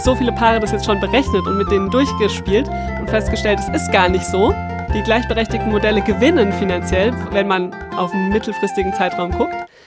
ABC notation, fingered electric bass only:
X:1
M:12/8
L:1/8
Q:3/8=99
K:F
V:1 name="Fingered electric bass" clef=bass
C,,3 C,,3 F,,3 F,,3 | C,,3 C,,3 F,,3 F,,3 | C,,3 C,,3 F,,3 F,,3 | z12 |]